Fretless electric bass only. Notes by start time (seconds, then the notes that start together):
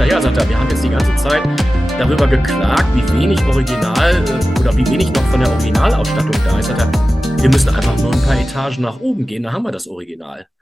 0.26 C2
0.40 D#2
0.70 D2
1.44 D3
1.74 F2
2.04 D2
2.34 D2
2.63 C2
2.78 D2
3.08 D#2
3.38 F2
3.82 F3
4.12 F2
4.41 F2
4.71 C2
5.01 D#2
5.16 F2
5.45 D#2
6.20 D#3
6.49 F2
6.79 D#2
7.09 D#2
7.38 D2
7.53 D#2
7.83 A#1
8.13 C2